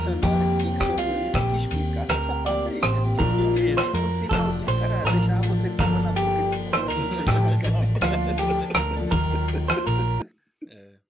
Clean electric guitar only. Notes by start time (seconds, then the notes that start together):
0.23 G4
0.80 G4
0.99 F4
1.34 G4
2.10 A#4
2.46 D5
2.83 C5
3.19 A#4
3.77 C5
3.94 A#4
4.29 A4
4.68 C5
5.05 A#4
5.80 A#4
6.16 G4
6.73 C5
6.88 A#4
7.27 G4
8.03 F4
8.39 G4
8.75 A#4
9.11 A#4
9.68 C5
9.87 A#4